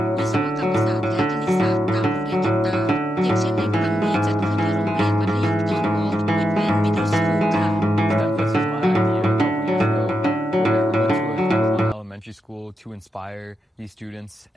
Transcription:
0.00 0.17 A2 medium
0.00 0.37 F#3 medium
0.18 0.37 A2 medium
0.34 0.80 D3 medium
0.62 1.22 F#3 medium
0.74 1.02 A2 medium
1.03 1.22 A2 medium
1.19 1.65 D3 medium
1.47 2.07 F#3 medium
1.60 1.87 A2 medium
1.88 2.07 A2 medium
2.04 2.49 D3 medium
2.32 2.92 F#3 medium
2.44 2.72 A2 medium
2.73 2.92 A2 medium
2.89 3.34 D3 medium
3.17 3.63 F#3 medium
3.29 3.63 A2 medium
3.58 4.13 G#2 medium
3.73 4.57 E3 medium
4.02 4.86 G#3 medium
4.14 4.41 G#2 medium
4.42 4.98 G#2 medium
4.58 5.42 E3 medium
4.87 5.70 G#3 medium
4.99 5.26 G#2 medium
5.27 5.83 G#2 medium
5.43 6.27 E3 medium
5.71 6.55 G#3 medium
5.84 6.11 G#2 medium
6.12 6.67 G#2 medium
6.28 7.11 E3 medium
6.56 7.40 G#3 medium
6.68 6.96 G#2 medium
6.97 7.53 G#2 medium
7.13 7.96 E3 medium
7.41 8.16 G#3 medium
7.54 7.81 G#2 medium
7.82 8.16 G#2 medium
7.98 8.16 E3 medium
8.10 8.37 A2 medium
8.38 8.58 A2 medium
8.54 9.00 D3 medium
8.83 9.43 F#3 medium
8.95 9.23 A2 loud
9.24 9.43 A2 medium
9.40 9.85 D3 loud
9.68 10.28 F#3 medium
9.80 10.08 A2 loud
10.09 10.28 A2 medium
10.24 10.70 D3 medium
10.53 11.13 F#3 medium
10.65 10.92 A2 loud
10.94 11.13 A2 medium
11.09 11.55 D3 medium
11.38 11.92 F#3 medium
11.50 11.77 A2 loud
11.79 11.92 A2 medium

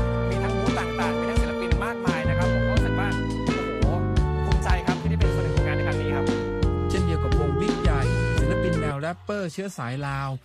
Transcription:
0.00 1.02 A#1 loud
0.00 0.82 A#3 medium
0.00 0.35 A#4 loud
0.00 0.83 C5 medium
0.00 0.84 D5 loud
0.00 2.38 D5 loud
0.00 0.82 A5 medium
0.00 2.38 D6 loud
0.32 0.70 G4 medium
0.32 closed hi-hat medium
0.32 muted conga soft
0.49 closed hi-hat medium
0.66 1.03 A4 medium
0.66 snare loud
0.66 closed hi-hat medium
0.66 high conga medium
1.00 1.32 A1 loud
1.00 2.15 A#3 medium
1.00 2.17 C5 medium
1.00 2.17 D5 medium
1.00 2.16 A5 medium
1.00 closed hi-hat medium
1.04 2.10 A#4 medium
1.36 kick medium
1.36 snare soft
1.36 closed hi-hat medium
1.36 muted conga soft
1.72 kick medium
1.72 closed hi-hat medium
1.72 muted conga soft
1.72 low conga medium
2.07 2.81 C5 medium
2.07 snare loud
2.07 closed hi-hat medium
2.07 high conga medium
2.25 2.42 G1 medium
2.25 high conga medium
2.41 2.72 A#1 medium
2.41 2.70 A#3 medium
2.41 2.71 A4 medium
2.41 2.71 C5 medium
2.41 2.72 D5 medium
2.41 snare soft
2.41 closed hi-hat medium
2.75 3.78 A1 medium
2.75 3.62 A3 medium
2.75 3.64 C4 loud
2.75 3.63 D#4 medium
2.75 3.63 G4 medium
2.75 3.80 B4 medium
2.75 3.80 B5 loud
2.75 kick loud
2.75 closed hi-hat loud
2.75 muted conga soft
2.79 3.22 B4 loud
3.12 closed hi-hat medium
3.12 muted conga soft
3.30 closed hi-hat soft
3.47 3.86 A4 medium
3.47 snare loud
3.47 closed hi-hat medium
3.47 high conga medium
3.80 4.12 G1 medium
3.80 4.17 G3 medium
3.80 4.16 A3 medium
3.80 4.17 D#4 medium
3.80 4.88 F#4 medium
3.80 4.18 C5 medium
3.80 kick medium
3.80 closed hi-hat medium
3.80 low conga medium
4.16 4.77 D2 loud
4.16 5.20 A4 medium
4.16 5.20 A5 loud
4.16 kick medium
4.16 closed hi-hat medium
4.16 muted conga soft
4.52 kick loud
4.52 closed hi-hat medium
4.52 muted conga medium
4.70 kick medium
4.87 snare loud
4.87 closed hi-hat medium
4.87 high conga medium
5.05 5.20 E2 medium
5.05 high conga medium
5.21 5.52 G#1 medium
5.21 5.50 D3 medium
5.21 5.51 D4 medium
5.21 5.51 F#4 medium
5.21 5.60 A#4 loud
5.21 5.52 C5 medium
5.21 kick loud
5.21 snare soft
5.21 open hi-hat medium
5.56 6.58 G1 loud
5.56 5.99 G3 medium
5.56 6.00 D4 medium
5.56 6.01 F4 medium
5.56 6.01 A#4 loud
5.56 5.95 C5 loud
5.56 kick loud
5.56 closed hi-hat medium
5.92 6.66 A#4 loud
5.92 closed hi-hat medium
6.08 6.52 G3 medium
6.08 6.53 D4 medium
6.08 6.53 F4 medium
6.08 6.54 A5 medium
6.27 snare loud
6.27 closed hi-hat medium
6.61 6.93 F1 medium
6.61 6.97 F3 medium
6.61 6.97 D4 medium
6.61 6.98 F4 medium
6.61 8.06 G#4 medium
6.61 6.98 A#4 medium
6.61 kick medium
6.61 closed hi-hat medium
6.97 7.58 E1 medium
6.97 closed hi-hat medium
7.31 8.18 E3 medium
7.31 8.18 D4 medium
7.31 8.19 F4 medium
7.31 7.40 G4 medium
7.31 kick medium
7.31 closed hi-hat medium
7.41 8.23 G#4 medium
7.68 snare loud
7.68 closed hi-hat medium
7.84 8.00 G#1 medium
7.84 kick medium
7.84 closed hi-hat soft
8.02 8.33 A#1 loud
8.02 8.42 B4 loud
8.02 open hi-hat medium
8.36 8.91 A1 loud
8.36 8.91 A3 medium
8.36 8.91 D#4 medium
8.36 8.91 G4 medium
8.36 8.91 C5 loud
8.36 kick loud
8.36 closed hi-hat loud
8.40 8.77 C5 loud
8.73 8.91 A4 medium
8.73 closed hi-hat medium

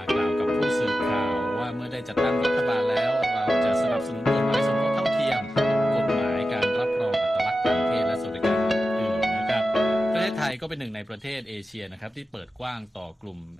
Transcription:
0.00 0.08 B3 medium
0.00 0.11 F#4 medium
0.00 0.08 G#4 medium
0.00 0.11 C#5 medium
0.00 0.11 E5 medium
0.08 0.36 B3 medium
0.08 0.37 D#4 medium
0.08 0.37 G#4 medium
0.08 0.63 G#4 medium
0.08 0.37 D#5 medium
0.47 0.85 B3 medium
0.47 0.85 D#4 medium
0.47 0.85 G#4 medium
0.47 0.86 D#5 medium
0.63 0.86 B4 loud
0.88 1.62 B4 medium
1.00 1.75 B3 medium
1.00 1.75 D#4 medium
1.00 1.75 G#4 medium
1.00 1.07 D5 medium
1.07 1.78 D#5 medium
2.17 2.92 B3 medium
2.17 2.92 E4 medium
2.17 2.92 G#4 medium
2.17 2.93 C#5 medium
2.45 2.98 B4 medium
2.97 3.23 E5 loud
3.23 3.49 F#5 loud
3.47 4.04 B3 medium
3.47 4.04 E4 medium
3.47 4.04 G#4 medium
3.47 4.04 C#5 medium
3.47 3.98 E5 medium
4.25 5.01 C#3 medium
4.25 5.01 A3 medium
4.25 5.01 E4 medium
4.25 5.01 G#4 medium
4.25 5.01 C#5 loud
4.54 5.07 C#5 medium
5.06 5.29 E5 loud
5.32 5.39 F#5 loud
5.56 6.08 C#3 medium
5.56 6.09 A3 medium
5.56 6.07 E4 medium
5.56 6.08 G#4 medium
5.56 6.09 C#5 medium
5.56 6.06 E5 medium
6.08 6.92 B3 medium
6.08 6.92 E4 medium
6.08 6.92 G#4 medium
6.08 6.93 D#5 medium
6.63 7.16 B4 medium
7.14 7.40 E5 loud
7.40 7.66 F#5 loud
7.64 8.21 B3 medium
7.64 8.21 E4 medium
7.64 8.22 G#4 medium
7.64 8.14 E5 medium
7.64 8.22 F#5 medium
8.43 8.50 G#3 medium
8.43 9.18 E4 medium
8.43 9.19 F#4 medium
8.43 9.19 C#5 loud
8.49 9.21 A3 medium
8.71 9.24 C#5 medium
9.23 9.49 F#5 loud
9.49 9.75 E5 loud
9.74 10.30 A3 medium
9.74 10.30 E4 medium
9.74 10.31 F#4 medium
9.74 10.31 C#5 medium
9.74 10.24 E5 medium

